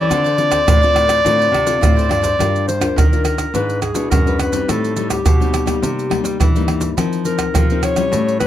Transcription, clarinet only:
Already playing: D5
2.12 D5
2.68 C5
2.97 A#4
3.25 A#4
3.55 B4
3.82 G#4
4.11 A#4
4.39 B4
4.69 A4
4.96 A4
5.09 G4
7.25 A#4
7.83 C#5
8.40 B4

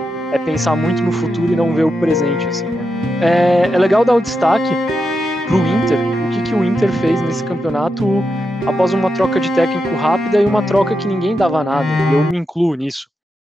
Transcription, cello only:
Already playing: C4
0.54 A#3
1.16 G3
1.78 F3
2.66 G3 A#3
3.60 A#3 C4
4.27 C4
4.88 D#4
5.49 C4
6.13 A#3
6.75 C4
8.02 G3
8.61 A#3
9.22 C4
9.85 A#3
10.47 G3
10.78 F3
11.71 D#3

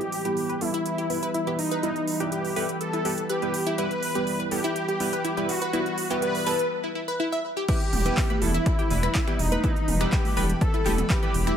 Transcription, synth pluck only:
0.25 G4
0.49 B4
0.74 E4
0.98 G4
1.23 B4
1.34 E4
1.47 G4
1.71 B4
1.83 E4
2.20 G4
2.56 B4
2.93 E4
3.05 G4
3.30 B4
3.67 E4
3.78 E4
4.15 G4
4.40 B4
4.64 E4
4.89 G4
5.13 B4
5.25 E4
5.37 G4
5.62 B4
5.73 E4
6.11 G4
6.47 B4
6.84 E4
6.95 E4
7.08 B4
7.20 E4
7.32 E5
7.57 G4
7.68 E4 E5
8.06 G4 G5
8.30 B4 B5
8.54 E4 E5
8.79 G4 G5
9.03 B4 B5
9.15 E4 E5
9.27 G4 G5
9.52 B4 B5
9.64 E4 E5
10.01 G4 G5
10.37 B4 B5
10.74 E4 E5
10.86 G4 G5
11.10 B4 B5
11.47 E4 E5

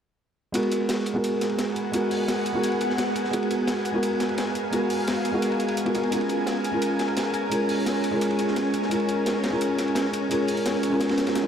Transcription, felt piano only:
0.52 G#3 B3 F#4 A#4
1.14 G#3 B3 F#4 A#4
1.92 G#3 B3 F#4 A#4
2.53 G#3 B3 F#4 A#4
3.31 G#3 B3 F#4 A#4
3.93 G#3 B3 F#4 A#4
4.71 G#3 B3 F#4 A#4
5.32 G#3 B3 F#4 A#4
5.85 G#3 B3 F#4 A#4
5.94 G#3 B3 F#4 A#4
6.11 G#3 C#4 F4 A#4
6.72 G#3 C#4 F4 A#4
7.50 G#3 C#4 F4 A#4
8.11 G#3 C#4 F4 A#4
8.90 G#3 C#4 F4 A#4
9.51 G#3 C#4 F4 A#4
10.29 G#3 C#4 F4 A#4
10.90 G#3 C#4 F4 A#4
11.43 G#3 C#4

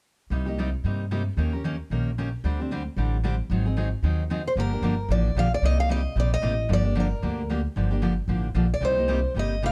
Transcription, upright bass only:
0.30 C2
0.84 G2
1.37 D#2
1.90 A#1
2.44 D2
2.97 A1
3.50 G#1
4.03 D#2
4.56 G1
4.82 G1
5.09 A1
5.35 A#1
5.62 C2
6.16 A#1
6.42 A1
6.69 G1
7.23 D2
7.76 G1
8.28 A1
8.54 A#1
8.81 C2
9.34 G1

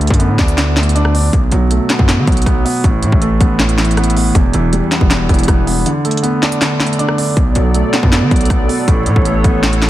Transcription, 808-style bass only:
0.10 F#2
0.29 A2
0.39 D2
1.33 B1
1.52 B1
1.99 F#2
2.18 D3
2.27 B1
2.46 B1
2.84 A1
3.03 A2
3.12 A1
3.41 A1
4.35 E1
4.54 E1
5.01 E1
5.29 E1
5.48 E1
7.37 B1
7.56 B1
8.03 F#2
8.22 D3
8.31 B1
8.50 B1
8.88 A1
9.07 A2
9.16 A1
9.44 A1

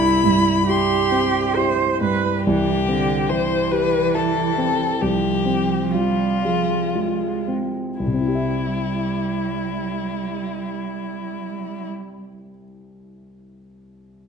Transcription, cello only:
Already playing: E4
0.68 G4
1.56 C5
2.03 B4
2.46 E3
2.88 D3
3.30 E3
5.03 F3
5.94 G3
6.44 F3
6.95 G#3
8.02 G3

